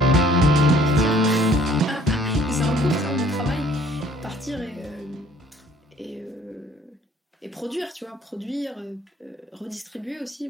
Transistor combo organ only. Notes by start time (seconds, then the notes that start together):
Already playing: F3 C4 F4
0.13 F3 C4 E4
1.25 F3 C4 E4
2.62 F3 C4 E4
3.18 A4
3.32 B4
3.45 D5
3.58 E5
3.87 D5
4.00 C5
4.16 B4
5.39 F3 C4 E4
5.66 E5
5.79 D5
5.94 C5
6.22 B4